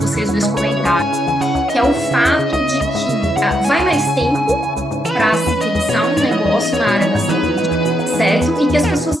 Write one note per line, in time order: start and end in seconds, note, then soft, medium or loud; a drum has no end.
0.00 0.07 G#2 medium
0.00 5.05 C#3 medium
0.00 6.84 C#4 medium
0.00 9.16 C#4 medium
0.00 5.05 E4 medium
0.00 6.42 B4 medium
0.00 9.16 C#5 medium
0.00 cabasa medium
0.14 0.21 E2 medium
0.14 cabasa soft
0.29 0.39 E2 medium
0.29 cabasa medium
0.29 low woodblock soft
0.43 0.49 G#3 medium
0.43 cabasa soft
0.57 0.61 C#2 loud
0.57 0.86 C#5 medium
0.57 cabasa medium
0.71 cabasa soft
0.85 0.89 C#2 medium
0.85 1.43 G#5 loud
0.85 cabasa medium
0.85 low woodblock soft
0.99 1.09 G#2 medium
0.99 cabasa soft
1.13 1.19 C#3 medium
1.13 cabasa medium
1.27 1.34 E2 medium
1.27 cabasa soft
1.27 low woodblock soft
1.41 1.51 C#3 loud
1.41 1.67 F#5 medium
1.41 cabasa medium
1.55 1.59 C#2 medium
1.55 cabasa soft
1.69 2.28 E5 medium
1.69 cabasa medium
1.69 low woodblock soft
1.83 1.87 C#2 medium
1.83 cabasa soft
1.97 2.07 G#2 medium
2.11 2.18 C#3 medium
2.11 cabasa soft
2.11 low woodblock soft
2.25 2.32 E2 medium
2.25 2.52 D#5 medium
2.25 cabasa medium
2.39 2.49 C#3 loud
2.39 cabasa soft
2.53 2.57 C#2 loud
2.53 2.81 D#5 medium
2.53 cabasa medium
2.53 low woodblock soft
2.68 cabasa soft
2.81 2.85 C#2 medium
2.81 3.36 E5 medium
2.81 cabasa medium
2.95 3.05 G#2 medium
2.95 cabasa soft
2.95 low woodblock soft
3.09 3.16 C#3 medium
3.09 cabasa medium
3.23 3.30 E2 medium
3.23 cabasa soft
3.37 3.47 C#3 medium
3.37 3.66 F#5 medium
3.37 cabasa medium
3.37 low woodblock soft
3.51 3.55 C#2 loud
3.51 cabasa soft
3.65 4.73 G#5 medium
3.65 cabasa medium
3.79 3.83 C#2 medium
3.79 cabasa soft
3.79 low woodblock soft
3.93 4.03 G#2 medium
3.93 cabasa medium
4.07 4.14 C#3 medium
4.07 cabasa soft
4.21 4.28 E2 medium
4.21 low woodblock soft
4.35 4.45 C#3 medium
4.35 cabasa soft
4.49 4.53 C#2 loud
4.49 cabasa medium
4.63 cabasa soft
4.63 low woodblock soft
4.77 4.81 C#2 medium
4.77 cabasa medium
4.91 5.01 G#2 medium
4.91 cabasa soft
5.05 5.12 E3 medium
5.05 9.16 E3 medium
5.05 5.63 B4 medium
5.05 cabasa medium
5.05 low woodblock soft
5.19 5.26 G#2 medium
5.19 cabasa soft
5.32 5.43 E3 loud
5.32 cabasa medium
5.46 5.51 E2 loud
5.46 cabasa soft
5.46 low woodblock soft
5.54 9.16 B3 medium
5.54 9.16 G#4 medium
5.61 5.87 D#5 loud
5.61 cabasa medium
5.75 5.79 E2 medium
5.75 cabasa soft
5.84 9.16 D#4 medium
5.89 5.99 B2 medium
5.89 6.17 C#5 medium
5.89 cabasa medium
5.89 low woodblock soft
6.03 6.10 E3 medium
6.03 cabasa soft
6.17 6.24 G#2 medium
6.17 6.73 D#5 loud
6.17 cabasa medium
6.31 6.41 E3 loud
6.31 cabasa soft
6.31 low woodblock soft
6.45 6.49 E2 loud
6.60 cabasa soft
6.73 6.77 E2 medium
6.73 7.31 C#5 medium
6.73 cabasa medium
6.73 low woodblock soft
6.87 6.97 B2 medium
6.87 cabasa soft
7.01 7.08 E3 medium
7.01 cabasa medium
7.15 7.22 G#2 medium
7.15 cabasa soft
7.15 low woodblock soft
7.29 7.39 E3 loud
7.29 8.94 B4 medium
7.29 cabasa medium
7.43 7.47 E2 loud
7.43 cabasa soft
7.58 cabasa medium
7.58 low woodblock soft
7.71 7.75 E2 medium
7.71 cabasa soft
7.85 7.96 B2 medium
7.85 cabasa medium
7.99 8.06 E3 medium
7.99 cabasa soft
7.99 low woodblock soft
8.13 8.20 G#2 medium
8.13 cabasa medium
8.27 8.38 E3 loud
8.27 cabasa soft
8.41 8.45 E2 loud
8.41 cabasa medium
8.41 low woodblock soft
8.56 cabasa soft
8.69 8.77 E2 medium
8.69 cabasa soft
8.83 8.90 E2 medium
8.83 cabasa soft
8.83 low woodblock soft
8.97 9.01 B2 medium
8.97 cabasa medium
9.11 9.16 E2 medium
9.11 cabasa soft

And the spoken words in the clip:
vocês dois comentaram. Uhum que é o fato de que ah, vai mais tempo para se pensar um negócio na área da saúde, certo? E que as pessoas